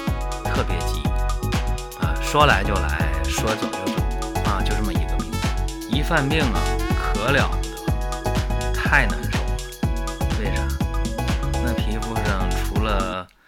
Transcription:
Already playing: C#4 F#4 G#5 D#6
0.07 G#1 F#4 B4 D#5 G#5, kick, shaker
0.21 closed hi-hat, shaker
0.32 open hi-hat, high woodblock
0.45 G#1 F#4 B4 D#5 G#5, closed hi-hat, shaker
0.56 kick, clap, shaker
0.69 G#1 F#4 B4 D#5 G#5, closed hi-hat, shaker
0.81 open hi-hat
0.94 closed hi-hat, shaker
1.05 F#1 F#4 B4 D#5 G#5, kick, shaker
1.18 closed hi-hat, shaker
1.29 open hi-hat, high woodblock
1.43 G#1, closed hi-hat, shaker
1.54 F#4 B4 D#5 G#5, kick, clap, shaker
1.67 G#1, closed hi-hat, shaker
1.78 E4, open hi-hat
1.92 closed hi-hat, shaker
2.02 C#2 E4 B4 C#5 G#5, kick, shaker
2.16 closed hi-hat, shaker
2.27 open hi-hat, high woodblock
2.40 C#2 E4 B4 C#5 G#5, kick, closed hi-hat, shaker
2.51 kick, clap, shaker
2.65 C#2 E4 B4 C#5 G#5, closed hi-hat, shaker
2.76 B5, open hi-hat
2.89 closed hi-hat, shaker
3.00 C#2 E4 B4 C#5 G#5, kick, shaker
3.13 closed hi-hat, high woodblock, shaker
3.24 open hi-hat
3.38 C#2 E4 B4 C#5 G#5, clap, closed hi-hat, shaker
3.49 E4 B4 C#5 G#5, snare, clap, shaker
3.62 snare, closed hi-hat, high woodblock, shaker
3.73 E4 B4 C#5 G#5, open hi-hat
3.87 snare, closed hi-hat, shaker
3.97 F#1 F#4 A4 E5 G#5 G#6, kick, tambourine, high conga, shaker
4.11 closed hi-hat, tambourine, shaker
4.22 open hi-hat, high woodblock
4.35 F#1 F#4 A4 E5 G#5, closed hi-hat, tambourine, shaker
4.46 kick, clap, tambourine, shaker
4.59 F#1 F#4 A4 E5 G#5, closed hi-hat, tambourine, high conga, shaker
4.71 open hi-hat
4.84 G#5, closed hi-hat, tambourine, shaker
4.95 E1 F#4 A4 E5 G#5, kick, tambourine, shaker
5.08 closed hi-hat, tambourine, shaker
5.19 open hi-hat, high conga, high woodblock
5.32 F#1 A4, closed hi-hat, tambourine, shaker
5.44 F#4 A4 E5 G#5, kick, clap, tambourine, shaker
5.57 F#1, closed hi-hat, tambourine, shaker
5.68 open hi-hat
5.81 closed hi-hat, tambourine, shaker
5.93 F#1 F#4 A4 E5 G#5, kick, tambourine, high conga, shaker
6.06 closed hi-hat, tambourine, shaker
6.17 open hi-hat, high woodblock
6.30 F#1 F#4 A4 E5 G#5, kick, closed hi-hat, tambourine, shaker
6.41 kick, clap, tambourine, shaker
6.55 F#1 F#4 A4 E5 G#5, closed hi-hat, tambourine, high conga, shaker
6.66 open hi-hat
6.79 F#4, closed hi-hat, tambourine, shaker
6.90 E1 F#4 A4 E5 G#5, kick, tambourine, shaker
7.03 closed hi-hat, tambourine, high woodblock, shaker
7.15 A4, open hi-hat, high conga
7.28 F#1 A4, closed hi-hat, tambourine, shaker
7.39 F#4 A4 E5 G#5, kick, clap, tambourine, shaker
7.52 F#1, closed hi-hat, tambourine, high woodblock, shaker
7.63 F#4, open hi-hat
7.77 closed hi-hat, tambourine, shaker
7.87 G#1 F#4 B4 D#5 G#5, kick, tambourine, high conga, shaker
8.01 closed hi-hat, tambourine, shaker
8.12 open hi-hat, high woodblock
8.24 G#1 F#4 B4 D#5 G#5, closed hi-hat, tambourine, shaker
8.36 kick, clap, tambourine, shaker
8.48 G#1 F#4 B4 D#5 G#5, closed hi-hat, tambourine, high conga, shaker
8.61 open hi-hat
8.75 closed hi-hat, tambourine, shaker
8.85 F#1 F#4 B4 D#5 G#5, kick, tambourine, shaker
8.99 closed hi-hat, tambourine, shaker
9.10 open hi-hat, high conga, high woodblock
9.23 G#1, closed hi-hat, tambourine, shaker
9.34 F#4 B4 D#5 G#5, kick, clap, tambourine, shaker
9.47 G#1, closed hi-hat, tambourine, shaker
9.59 E4, open hi-hat
9.72 closed hi-hat, tambourine, shaker
9.83 C#2 E4 B4 C#5 G#5, kick, tambourine, high conga, shaker
9.96 closed hi-hat, tambourine, shaker
10.05 C#5, open hi-hat, high woodblock
10.21 C#2 E4 B4 C#5 G#5, kick, closed hi-hat, tambourine, shaker
10.32 kick, clap, tambourine, shaker
10.44 C#2 E4 B4 C#5 G#5, closed hi-hat, tambourine, high conga, shaker
10.56 B5, open hi-hat
10.70 closed hi-hat, tambourine, shaker
10.80 G#1 E4 B4 C#5 G#5, kick, tambourine, shaker
10.94 closed hi-hat, tambourine, high woodblock, shaker
11.05 open hi-hat, high conga
11.18 B1 E4 B4 C#5 G#5, closed hi-hat, tambourine, shaker
11.29 E4 B4 C#5 G#5, kick, clap, tambourine, shaker
11.43 C#2, closed hi-hat, tambourine, high woodblock, shaker
11.54 E4 B4 C#5 G#5, open hi-hat
11.67 closed hi-hat, tambourine, shaker
11.78 F#1 F#4 A4 E5 G#5, kick, tambourine, high conga, shaker
11.91 closed hi-hat, tambourine, shaker
12.01 A4, open hi-hat, high woodblock
12.09 G#5
12.16 F#1 F#4 A4 E5 G#5, closed hi-hat, tambourine, shaker
12.27 kick, clap, tambourine, shaker
12.40 F#1 F#4 A4 E5 G#5, closed hi-hat, tambourine, high conga, shaker
12.51 open hi-hat
12.64 closed hi-hat, tambourine, shaker
12.76 E1 F#4 A4 E5 G#5, kick, tambourine, shaker
12.89 closed hi-hat, tambourine, shaker
13.00 open hi-hat, high conga, high woodblock

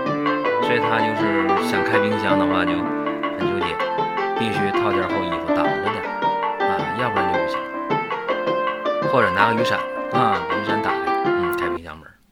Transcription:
0.04 D3 D5, bodhran
0.25 D4 F4 A4 C5, bodhran
0.43 A2 D4 F4 A4 B4, bodhran
0.62 D3 A3 A4, bodhran
0.82 D4 F4 A4 B4, bodhran
0.98 D4 F4 A4
1.16 E3 E4, bodhran
1.39 B3 E4 G4, bodhran
1.46 G4
1.56 B2 B3 E4 G4 A4, bodhran
1.69 G4 A4
1.73 B2 E3 G4, bodhran
1.87 A4
1.93 B3 E4 G4 B4, bodhran
2.11 B3 E4 G4 A4
2.29 D3 D4, bodhran
2.50 D4 E4 F4, bodhran
2.55 D4
2.67 A2 D4 E4 F4, bodhran
2.75 C4
2.79 D4
2.85 D3 A3, bodhran
3.05 D4 E4 F4, bodhran
3.23 D4 E4 F4, bodhran
3.41 F1 F2 F4, bodhran
3.61 A4, bodhran
3.80 F3 A3 C4 C5, bodhran
3.98 F3 A3 C4 A4, bodhran
4.17 G4, bodhran
4.36 F3 A3 C4 A4
4.54 D1 D2 G4, bodhran
4.71 F4 G4, bodhran
4.76 F4
4.91 F3 C4 D4 F4, bodhran
5.02 F4
5.09 F3 C4 D4 E4, bodhran
5.32 bodhran
5.48 F3 C4 D4
5.64 G1 G2 G4, bodhran
5.86 A4, bodhran
6.03 G3 A#3 D4 A#4
6.22 G3 A#3 D4 A#4, bodhran
6.43 A4, bodhran
6.60 G3 A#3 D4 G4
6.78 C2 C3 A4, bodhran
6.99 bodhran
7.16 C4 D4 E4 G4, bodhran
7.33 C4 D4 E4 C5, bodhran
7.54 bodhran
7.73 C4 D4 E4
7.90 F1 F2 A4, bodhran
8.10 A#4, bodhran
8.28 A3 D4 F4 C5, bodhran
8.46 A3 D4 F4 C5, bodhran
8.67 bodhran
8.85 A3 D4 F4 D5
8.96 D5
9.02 A#1 A#2 C5, bodhran
9.17 C5
9.22 bodhran
9.28 C5
9.39 A#3 C4 D4 A#4, bodhran
9.57 A#3 C4 D4 C5, bodhran
9.78 bodhran
9.96 A#3 C4 D4
10.13 C2 C3 G4, bodhran
10.32 A#4, bodhran
10.50 A#3 C4 E4 C5, bodhran
10.67 A#3 C4 E4 A4, bodhran
10.87 G4, bodhran
11.05 A#3 C4 E4 G4
11.24 F1 F2 F4, bodhran
11.43 bodhran
11.61 F3 A3 C4, bodhran

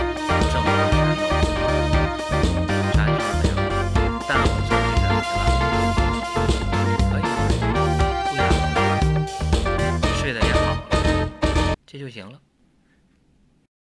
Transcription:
Already playing: D#4 F4 D#5
0.03 muted clean electric guitar stroke
0.16 muted clean electric guitar stroke, open hi-hat
0.29 F2 G3 A#3 F4 G4 A#4 D5
0.41 D#2, muted clean electric guitar stroke, kick, snare, closed hi-hat
0.54 muted clean electric guitar stroke
0.66 G2 G3 A#3 F4 G4 A#4 D5, open hi-hat
0.79 F4 G4 D#5
0.92 D#3 F4 G4 D5, kick, closed hi-hat
1.05 muted clean electric guitar stroke
1.17 muted clean electric guitar stroke, open hi-hat
1.30 D#2 F4 G4 D5
1.42 F1, muted clean electric guitar stroke, kick, snare, closed hi-hat
1.56 F4 G4 D5
1.68 D2 F4 G4 D5, open hi-hat
1.81 muted clean electric guitar stroke
1.93 D#2 F4 G4 D5, kick, closed hi-hat
2.07 muted clean electric guitar stroke
2.18 muted clean electric guitar stroke, open hi-hat
2.31 D2 F4 G4 D5
2.43 F2, muted clean electric guitar stroke, kick, snare, closed hi-hat
2.57 muted clean electric guitar stroke
2.68 G2 F4 G4 D5, open hi-hat
2.83 F4 G4 D#5
2.94 D#3, muted clean electric guitar stroke, kick, closed hi-hat
3.07 F4 G4 D5
3.18 F4 G4 D5, open hi-hat
3.32 D#2, muted clean electric guitar stroke
3.44 G2, muted clean electric guitar stroke, kick, snare, closed hi-hat
3.57 F4 G4 D5
3.70 F#1 F4 G4 D5, open hi-hat
3.83 muted clean electric guitar stroke
3.95 G1 A#3 F4 A4 F5, kick, closed hi-hat
4.09 muted clean electric guitar stroke
4.20 muted clean electric guitar stroke, open hi-hat
4.34 F1 F3 A#3 D4 F4 A4 A#4
4.45 G1, kick, snare, closed hi-hat
4.59 muted clean electric guitar stroke
4.70 A#1 F3 A#3 D4 F4 A4 A#4, open hi-hat
4.83 A#3 F4 A#4
4.96 G2, muted clean electric guitar stroke, kick, closed hi-hat
5.10 A#3 F4 A4
5.21 muted clean electric guitar stroke, open hi-hat
5.35 G1, muted clean electric guitar stroke
5.47 C2, muted clean electric guitar stroke, kick, snare, closed hi-hat
5.61 A#3 F4 A4
5.72 F#1 A#3 F4 A4, open hi-hat
5.86 muted clean electric guitar stroke
5.97 G1 A#3 F4 A4, kick, closed hi-hat
6.11 muted clean electric guitar stroke, snare
6.22 muted clean electric guitar stroke, open hi-hat
6.36 F1 A#3 F4 A4
6.49 kick, snare, closed hi-hat
6.61 G1, muted clean electric guitar stroke
6.72 G2 A#3 F4 A4, open hi-hat
6.86 A#3 F4 A#4
6.98 G2, muted clean electric guitar stroke, kick, closed hi-hat
7.11 muted clean electric guitar stroke
7.23 A#3 F4 A4, open hi-hat
7.36 G1 A#3 F4 A4
7.49 A#1, muted clean electric guitar stroke, kick, snare, closed hi-hat
7.62 A#3 F4 A4
7.74 D#2 F4 G4 D5 G5, open hi-hat
7.88 muted clean electric guitar stroke
7.99 F4 G4 D5, kick, closed hi-hat
8.13 muted clean electric guitar stroke
8.25 muted clean electric guitar stroke, open hi-hat
8.38 F2 G3 A#3 F4 G4 A#4 D5
8.50 D#2, muted clean electric guitar stroke, kick, snare, closed hi-hat
8.64 muted clean electric guitar stroke
8.75 G2 G3 A#3 F4 G4 A#4 D5, open hi-hat
8.89 F4 G4 D#5
9.01 D#3, muted clean electric guitar stroke, kick, closed hi-hat
9.16 muted clean electric guitar stroke
9.27 open hi-hat
9.41 D#2, muted clean electric guitar stroke
9.53 F1, muted clean electric guitar stroke, kick, snare, closed hi-hat
9.66 F4 G4 D5
9.78 E2 F4 G4 D5, open hi-hat
9.92 muted clean electric guitar stroke
10.03 F1 D#4 A4 D5 D#5, kick, snare, crash
10.40 F1 D#4 A4 D5 D#5, kick, snare
10.53 F1 D#4 A4 D5 D#5, kick, snare
10.91 F1 D#4 A4 D#5, kick, snare
11.04 F1 D#4 A4 D#5, kick, snare
11.43 F1 D#4 A4 D5 D#5, kick, snare
11.54 F1 D#4 A4 D5 D#5, kick, snare, crash

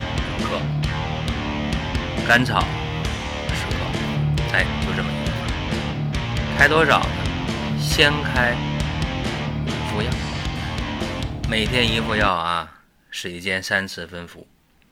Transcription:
Already playing: D#1 D#2
0.17 F1 F2, kick
0.39 D1 D2, snare, china
0.62 D1 D2
0.83 D#1 D#2, kick, china
1.28 D1 D2, kick, china
1.72 D#1 D#2, kick, china
1.95 F1 F2, kick
2.17 D1 D2, snare, china
2.38 D1 D2
2.60 D#1 D#2, kick, china
3.03 D1 D2, kick, china, crash
3.49 D#1 D#2, kick, china
3.70 F1 F2, kick
3.92 D1 D2, snare, china
4.14 D1 D2
4.37 A#1 A#2, kick, china
4.59 D1 D2, kick
4.80 D1 D2, kick, china
5.24 D#1 D#2, kick, china
5.45 F1 F2, kick
5.68 D1 D2, china
5.72 snare
5.90 D1 D2
6.13 A#1 A#2, kick, china
6.35 D1 D2, kick
6.57 D1 D2, kick, china
7.00 D#1 D#2, kick, china
7.23 F1 F2, kick
7.46 D1 D2, snare, china
7.68 D1 D2
7.90 D#1 D#2, kick, china
8.34 D1 D2, kick, china
8.79 D#1 D#2, kick, china
9.01 F1 F2, kick
9.23 D1 D2, snare, china
9.45 D1 D2
9.67 D#1 D#2, snare
9.89 mid tom
10.01 floor tom
10.11 D1 D2, kick, crash
10.33 F1 F2
10.45 kick
10.54 D#1 D#2, open hi-hat
10.76 D1 D2, kick
10.99 F1 F2, snare, open hi-hat
11.21 D1 D2, kick
11.43 D1 D2, kick, open hi-hat
11.66 G1 G2, kick
11.87 D1 D2, kick, open hi-hat
12.09 F1 F2
12.21 kick

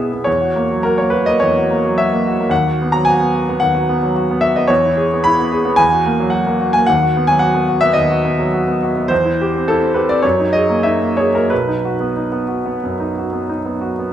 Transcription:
Already playing: B2 B3 E4 D#5 E5 F#5
0.00 G#4
0.13 B3
0.24 E2 C#5
0.41 F#4
0.56 A#3
0.71 F#3
0.83 F#4 A#4
0.98 A#3 C#5
1.10 F#4 B4
1.26 A#3 D#5
1.40 E2 C#5
1.57 F#4
1.70 A#3
1.85 F#3
1.98 F#4 E5
2.13 A#3
2.27 F#4
2.40 A#3
2.49 D#2 F#5
2.68 F#4
2.81 B3
2.92 F#3 A#5
3.05 F#4 G#5
3.21 B3
3.36 F#4
3.49 B3
3.60 D#2 F#5
3.75 F#4
3.89 B3
4.03 F#3
4.16 F#4
4.31 B3
4.41 F#4 E5
4.56 B3 D#5
4.68 E2 C#5
4.85 E4
4.97 G#4
5.13 B3
5.24 E4 B5
5.40 B3
5.52 G#4
5.65 B3
5.76 E2 G#5
5.93 F#4
6.06 A#3
6.20 F#3
6.30 F#4 F#5
6.47 A#3
6.61 F#4
6.73 A#3 G#5
6.87 D#2 F#5
7.03 F#4
7.17 B3
7.27 F#3 G#5
7.39 F#4 F#5
7.54 B3
7.68 F#4
7.81 B3 E5
7.93 D#2 D#5
8.10 F#4
8.25 B3
8.39 F#3
8.54 F#4
8.68 B3
8.83 F#4
8.96 B3
9.08 E2 C5
9.25 E4
9.41 G4
9.56 C4
9.68 E4 A4
9.83 C4
9.94 G4 B4
10.09 C4 D5
10.22 F#2 C#5
10.40 D#4
10.53 G#4 D#5
10.70 A#3
10.83 D#4 E5
11.02 A#3
11.17 G#4 C#5
11.35 A#3 A#4
11.50 B1 B4
11.68 D#4
11.85 F#4
12.00 B3
12.16 D#4
12.32 B3
12.48 F#4
12.65 B3
12.83 F#2
13.00 D#4
13.18 F#4
13.33 B3
13.49 D#4
13.66 B3
13.81 F#4
13.99 B3

